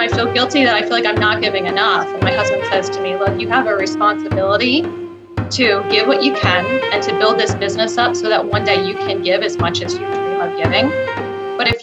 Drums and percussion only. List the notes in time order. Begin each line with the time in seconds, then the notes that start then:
0.12 frame drum
0.38 frame drum
0.51 frame drum
0.64 frame drum
1.16 frame drum
1.43 frame drum
1.56 frame drum
1.69 frame drum
2.22 frame drum
2.48 frame drum
2.61 frame drum
2.74 frame drum
3.27 frame drum
3.53 frame drum
3.79 frame drum
4.31 frame drum
4.58 frame drum
4.71 frame drum
4.84 frame drum
5.37 frame drum
5.64 frame drum
5.77 frame drum
5.90 frame drum
6.43 frame drum
6.70 frame drum
6.83 frame drum
6.96 frame drum
7.49 frame drum
7.75 frame drum
8.01 frame drum
8.53 frame drum
8.80 frame drum
8.94 frame drum
9.06 frame drum
9.59 frame drum
9.85 frame drum
10.12 frame drum
10.64 frame drum
10.92 frame drum
11.04 frame drum
11.17 frame drum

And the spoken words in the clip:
I feel guilty that I feel like I'm not giving enough, and my husband says to me, "Look, you have a responsibility to give what you can and to build this business up so that one day you can give as much as you dream of giving." But if